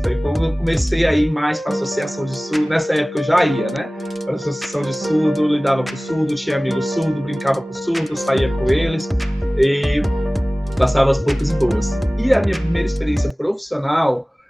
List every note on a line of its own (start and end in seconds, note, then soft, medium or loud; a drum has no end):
0.04 0.26 G1 loud
0.04 0.22 A#4 loud
0.04 kick loud
0.04 closed hi-hat medium
0.25 0.35 G2 loud
0.25 0.84 D5 medium
0.35 0.75 G1 loud
0.35 kick loud
0.35 closed hi-hat medium
0.67 closed hi-hat soft
0.74 1.10 G1 loud
0.74 kick loud
0.74 closed hi-hat medium
0.81 closed hi-hat medium
0.87 closed hi-hat medium
1.08 1.20 G2 loud
1.08 1.48 A#4 medium
1.19 1.29 G1 loud
1.50 1.67 C5 medium
1.68 1.94 G3 loud
1.68 1.96 F4 medium
1.68 1.88 A#4 loud
1.68 closed hi-hat medium
1.74 1.97 A#4 loud
1.92 2.50 D5 medium
1.99 2.26 G3 medium
1.99 2.27 F4 medium
1.99 closed hi-hat medium
2.05 2.29 A#4 medium
2.30 2.98 G3 medium
2.30 3.00 F4 medium
2.30 closed hi-hat medium
2.36 3.01 A#4 medium
2.54 clap loud
2.54 closed hi-hat medium
2.75 3.14 A#4 medium
2.96 closed hi-hat medium
3.17 3.34 D5 medium
3.17 closed hi-hat medium
3.34 3.61 G3 loud
3.34 3.62 F4 medium
3.34 3.55 A#4 loud
3.34 closed hi-hat medium
3.40 3.64 A#4 loud
3.59 4.17 D5 medium
3.66 3.92 G3 medium
3.66 3.94 F4 medium
3.66 closed hi-hat medium
3.72 3.95 A#4 medium
3.97 4.65 G3 medium
3.97 4.67 F4 medium
3.97 closed hi-hat soft
4.03 4.68 A#4 medium
4.03 closed hi-hat medium
4.10 closed hi-hat medium
4.16 closed hi-hat medium
4.21 closed hi-hat medium
4.42 4.81 A#4 medium
4.62 clap loud
4.62 closed hi-hat medium
4.73 closed hi-hat medium
4.80 4.99 G3 medium
4.80 5.00 F4 medium
4.80 5.01 C5 medium
4.80 closed hi-hat medium
4.86 5.01 A#4 medium
4.94 closed hi-hat medium
5.01 5.28 G3 loud
5.01 5.29 F4 medium
5.01 5.22 A#4 loud
5.01 closed hi-hat medium
5.07 5.31 A#4 loud
5.25 5.84 D5 medium
5.33 5.59 G3 medium
5.33 5.60 F4 medium
5.33 closed hi-hat medium
5.38 5.62 A#4 medium
5.64 6.32 G3 medium
5.64 6.33 F4 medium
5.64 closed hi-hat medium
5.70 6.35 A#4 medium
5.87 clap loud
5.87 closed hi-hat medium
6.08 6.48 A#4 medium
6.29 closed hi-hat medium
6.50 6.68 D5 medium
6.50 closed hi-hat medium
6.68 6.94 G3 loud
6.68 6.96 F4 medium
6.68 6.88 A#4 loud
6.68 closed hi-hat medium
6.74 6.97 A#4 loud
6.92 7.51 D5 medium
6.99 7.26 G3 medium
6.99 7.27 F4 medium
6.99 closed hi-hat medium
7.05 7.29 A#4 medium
7.30 7.99 G3 medium
7.30 8.00 F4 medium
7.30 closed hi-hat soft
7.36 8.02 A#4 medium
7.36 closed hi-hat medium
7.47 closed hi-hat medium
7.54 closed hi-hat medium
7.75 8.14 A#4 medium
7.96 clap loud
7.96 closed hi-hat medium
8.06 closed hi-hat medium
8.14 8.32 G3 medium
8.14 8.33 F4 medium
8.14 8.34 C5 medium
8.14 closed hi-hat soft
8.14 open hi-hat soft
8.20 8.35 A#4 medium
8.27 closed hi-hat medium
8.35 8.68 G1 loud
8.35 8.61 G3 loud
8.35 8.62 F4 medium
8.35 8.55 A#4 loud
8.35 kick loud
8.35 closed hi-hat medium
8.40 8.64 A#4 loud
8.58 9.17 D5 medium
8.66 8.89 G1 loud
8.66 8.92 G3 medium
8.66 8.94 F4 medium
8.66 kick loud
8.66 closed hi-hat medium
8.72 8.95 A#4 medium
8.97 9.65 G3 medium
8.97 9.67 F4 medium
8.97 closed hi-hat medium
9.03 9.68 A#4 medium
9.10 9.40 G1 loud
9.10 kick loud
9.21 clap loud
9.21 closed hi-hat medium
9.42 9.62 G1 loud
9.42 9.81 A#4 medium
9.63 closed hi-hat medium
9.83 10.03 F1 loud
9.83 10.01 D5 medium
9.83 kick loud
9.83 closed hi-hat medium
10.01 10.34 G1 loud
10.01 10.28 G3 loud
10.01 10.29 F4 medium
10.01 10.22 A#4 loud
10.01 kick loud
10.01 closed hi-hat medium
10.07 10.31 A#4 loud
10.25 10.84 D5 medium
10.33 10.75 G1 loud
10.33 10.59 G3 medium
10.33 10.60 F4 medium
10.33 kick loud
10.33 closed hi-hat medium
10.39 10.62 A#4 medium
10.64 11.32 G3 medium
10.64 11.33 F4 medium
10.64 closed hi-hat soft
10.70 11.35 A#4 medium
10.70 closed hi-hat medium
10.77 11.20 G1 loud
10.77 kick loud
10.77 closed hi-hat medium
10.82 closed hi-hat medium
10.87 closed hi-hat medium
11.09 11.48 A#4 medium
11.19 11.29 D3 loud
11.29 11.62 G1 loud
11.29 clap loud
11.29 closed hi-hat medium
11.39 closed hi-hat medium
11.47 11.65 G3 medium
11.47 11.67 F4 medium
11.47 11.67 C5 medium
11.47 closed hi-hat medium
11.53 11.68 A#4 medium
11.60 11.70 G#1 loud
11.60 closed hi-hat medium
11.68 11.93 G1 loud
11.68 11.94 G3 loud
11.68 11.96 F4 medium
11.68 11.88 A#4 loud
11.68 kick loud
11.68 closed hi-hat medium
11.74 11.97 A#4 loud
11.92 12.02 A#1 loud
11.92 12.50 D5 medium
11.99 12.35 G1 loud
11.99 12.26 G3 medium
11.99 12.27 F4 medium
11.99 kick loud
11.99 closed hi-hat medium
12.05 12.29 A#4 medium
12.30 12.43 G2 loud
12.30 12.98 G3 medium
12.30 13.00 F4 medium
12.30 closed hi-hat medium
12.36 13.01 A#4 medium
12.44 12.74 A#1 loud
12.44 kick loud
12.54 clap loud
12.54 closed hi-hat medium
12.75 13.08 G1 loud
12.75 13.14 A#4 medium
12.96 closed hi-hat medium
13.06 13.16 D2 loud
13.17 13.30 G1 loud
13.17 13.30 D5 medium
13.17 kick loud
13.17 closed hi-hat medium